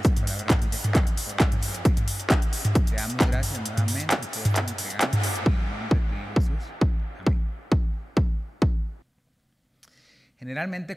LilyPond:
\new DrumStaff \with { instrumentName = "Drums" } \drummode { \time 4/4 \tempo 4 = 133 <hh bd>16 <hh toml>16 hho16 hh16 <hc hh bd toml>16 hh16 hho16 <hh toml>16 <hc hh bd>16 hh16 hho16 hh16 <hc hh bd>16 <hh toml>16 hho16 hh16 | <hh bd>16 <hh toml>16 hho16 hh16 <hc hh bd>16 hh16 hho16 <hh toml>16 <hh bd>16 hh16 hho16 hh16 <hc hh bd>16 <hh toml>16 hho16 hh16 | hh16 <hh toml>16 hho16 hh16 <hc hh>16 hh16 hho16 <hh toml>16 <hc hh>16 hh16 hho16 hh16 <hc hh>16 <hh toml>16 hho16 hh16 | bd4 bd4 bd4 bd4 |
bd4 bd4 bd4 bd4 | }